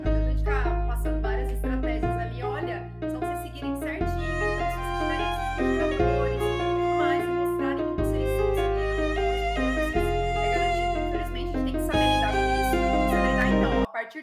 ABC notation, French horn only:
X:1
M:5/4
L:1/8
Q:1/4=151
K:Ab
V:1 name="French horn"
z8 z2 | z8 z2 | F8 G2 | A2 F8 |
G8- G z | A2 A G F4 E F | C8- C2 |]